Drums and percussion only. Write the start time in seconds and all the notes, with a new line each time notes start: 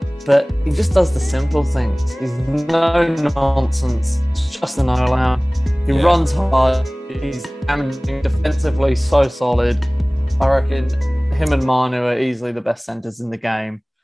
0.02 kick
0.20 cabasa
0.32 cross-stick, cabasa
0.49 kick
0.79 cabasa
0.91 kick, cabasa
1.39 cabasa
1.51 cabasa
1.98 cabasa
2.10 cabasa
2.40 kick
2.58 cabasa
2.69 cross-stick, cabasa
2.87 kick
3.17 cabasa
3.29 kick, cabasa
3.76 cabasa
3.88 cabasa
4.36 cabasa
4.47 cabasa
4.77 kick
4.95 cabasa
5.07 cross-stick, cabasa
5.25 kick
5.54 cabasa
5.66 kick, cabasa
6.14 cabasa
6.26 cabasa
6.73 cabasa
6.85 cabasa
7.15 kick
7.33 cabasa
7.45 cross-stick, cabasa
7.62 kick
7.92 cabasa
8.04 kick, cabasa
8.34 mid tom
8.51 cabasa
8.63 cabasa
9.11 cabasa
9.23 cabasa
9.52 kick
9.70 cabasa
9.82 cross-stick, cabasa
10.00 kick
10.30 cabasa
10.42 kick, cabasa
10.89 cabasa
11.01 cabasa
11.49 cabasa
11.61 cabasa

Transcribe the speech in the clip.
but he just does the simple things. He's no nonsense. It's just an no He Yeah. runs hard. He's damaging defensively, so solid. I reckon him and Manu are easily the best centers in the game,